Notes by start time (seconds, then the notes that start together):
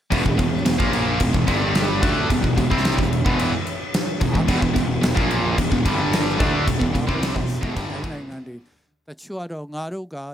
0.11 E1 E2 B2, kick, crash
0.24 E1 E2 B2, kick
0.38 E1 E2 B2, kick, crash
0.65 E1 E2 B2, snare, crash
0.78 A#1 A#2 F3 A#3, kick
0.93 crash
1.20 E1 E2 B2, kick, crash
1.33 E1 E2 B2, kick
1.47 G1 G2 D3 G3, kick, crash
1.75 snare, crash
2.01 D2 D3 A3 D4, kick, crash
2.29 E1 E2 B2, kick, crash
2.42 E1 E2 B2, kick
2.56 E1 E2 B2, kick, crash
2.70 C2 C3 G3 C4, kick
2.85 snare, crash
2.98 E1 E2 B2, kick
3.13 crash
3.25 E1 E2 B2 E3, kick
3.39 crash
3.67 crash
3.94 snare, crash
4.21 E1 E2 B2, kick, crash
4.33 E1 E2 B2, kick
4.47 E1 E2 B2, kick, crash
4.61 E1 E2 B2, kick
4.73 E1 E2 B2, kick, crash
5.01 E1 E2 B2, snare, crash
5.15 A#1 A#2 F3 A#3, kick
5.31 crash
5.56 E1 E2 B2, kick, crash
5.71 E1 E2 B2, kick
5.85 G1 G2 D3 G3, kick, crash
6.13 snare, crash
6.38 D2 D3 A3 D4, kick, crash
6.66 E1 E2 B2, kick, crash
6.79 E1 E2 B2, kick
6.94 E1 E2 B2, kick, crash
7.07 C2 C3 G3 C4, kick
7.23 snare, crash
7.35 E1 E2 B2, kick
7.50 crash
7.61 E1 E2 B2, kick
7.75 G1 G2 D3 G3, kick, crash
8.02 E1 E2 B2 E3, kick, crash
8.32 snare, crash
8.57 G1 G2 D3 G3, snare
8.73 floor tom